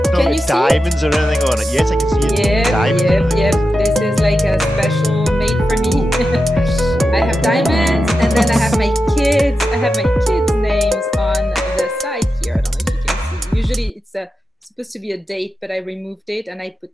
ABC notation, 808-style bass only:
X:1
M:4/4
L:1/16
Q:1/4=138
K:C#m
V:1 name="808-style bass" clef=bass
C,,3 B,,, z2 C,,4 C,,6 | A,,,3 A,,,2 A,, A,,,3 A,,3 A,,, A,,,2 E,, | G,,,4 z2 G,,,6 z4 | E,,,2 E,, E,,,2 E,, E,,,3 E,,3/2 E,,,3/2 E,,, E,,,2 E,, |
C,,3 B,,, z2 C,,4 C,,6 | A,,,3 A,,,2 A,, A,,,3 A,,3 A,,, A,,,2 E,, | G,,,4 z2 G,,,6 z4 | E,,,2 E,, E,,,2 E,, E,,,3 E,,3/2 E,,,3/2 E,,, E,,,2 E,, |]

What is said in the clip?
It's not Can you got see it? diamonds or anything on it. Yes, I can see it. Not Yep, diamonds yep, yep. on it. is it? This is like a special made for me. I have diamonds, and then I have my kids. I have my kids' names on the side here. I don't know if you can see. Usually, it's a supposed to be a date, but I removed it and I put